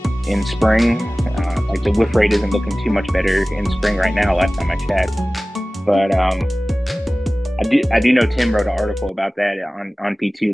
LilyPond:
<<
  \new Staff \with { instrumentName = "Grand piano" } { \time 4/4 \key fis \minor \tempo 4 = 158 cis'''8. b''8. cis'''8 cis'''8 b''4 d'''8 | cis'''8. b''8. a''8 b''8 cis'''8 b''4 | cis'''8. b''8. cis'''8 cis'''8 a''4 cis'''8 | b''8. a''8. gis''8 a''8 cis'''4. |
cis''8. b'8. cis''8 cis''8 b'4 d''8 | cis''8. b'8. a'8 b'8 cis''8 b'4 | }
  \new Staff \with { instrumentName = "String section" } { \clef bass \time 4/4 \key fis \minor <d fis b fis'>1~ | <d fis b fis'>1 | <cis fis a fis'>1~ | <cis fis a fis'>1 |
r1 | r1 | }
  \new Staff \with { instrumentName = "Synth pluck" } { \clef bass \time 4/4 \key fis \minor b,4 b,8 fis4 b8 b,8 d'8 | b,4 b,8 fis4 b8 b,8 d'8 | fis,4 fis,8 fis4 a8 fis,8 cis'8 | fis,4 fis,8 fis4 a8 fis,8 cis'8 |
r1 | r1 | }
  \new Staff \with { instrumentName = "808-style bass" } { \clef bass \time 4/4 \key fis \minor b,,4 a,,8 b,,8. fis16. b,,16. b,,8 b,,8 | b,,8. d,8. b,,2~ b,,8 | fis,,4. fis,,8. a,,8. fis,,8 fis,,8 | fis,,8. cis,4~ cis,16 r2 |
b,,8 a,,16 b,,8. b,,8 fis16 b,,16 d,8 b,,4 | r8 b,,8 r8 b,,2~ b,,8 | }
  \new DrumStaff \with { instrumentName = "Drums" } \drummode { \time 4/4 <hh bd>8 hho8 hh8 <hh bd>8 <hc hh>8 hh8 \tuplet 3/2 { <hh bd>16 r16 r16 <hh bd>16 hh16 hh16 } | <hh bd>8 hh16 bd16 hh16 ss16 <hh bd>8 <hc hh>8 hh8 hh4 | <hh bd>8 hho8 hh8 <hh bd>8 <hc hh>8 hh8 \tuplet 3/2 { <hh bd>16 r16 r16 <hh bd>16 hh16 hh16 } | <hh bd>8 hh16 bd16 hh32 hh32 <hh ss>32 hh32 hh8 <hc hh>8 hh8 hh4 |
<hh bd>8 hh16 bd16 hh8 <hh bd>8 <hc hh>8 <hh bd>8 <hh bd>8 hh8 | hh8 <hh bd>8 hh8 <hh bd>8 <hc hh>8 hh8 hh8 hh8 | }
>>